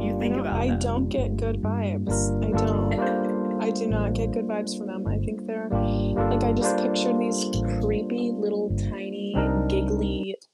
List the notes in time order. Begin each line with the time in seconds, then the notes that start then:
Already playing: G1 G3 A#3 D4 F4 G4 A#4
0.52 F1
1.18 G1
1.63 G2
2.07 G1 G3 A#3 D4 F4
2.11 A#4
2.52 G1 G3 A#3 D4 F4
2.57 A4
2.98 G3 A#3 D4 F4
3.02 C5
3.90 A1
5.06 G1
5.70 G#1 G3 A#3 D4 F4
5.75 G4
6.16 G1 G3 A#3 D4 F4
6.20 A4
6.61 G3 A#3 D4 F4
6.66 C5
7.54 A1
8.70 G1
9.34 C2 G3 C4 D4 D#4
9.38 A#4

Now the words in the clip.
you think don't about I them? don't get good vibes. I don't. I do not get good vibes from them. I think they're like I just picture these creepy little tiny giggly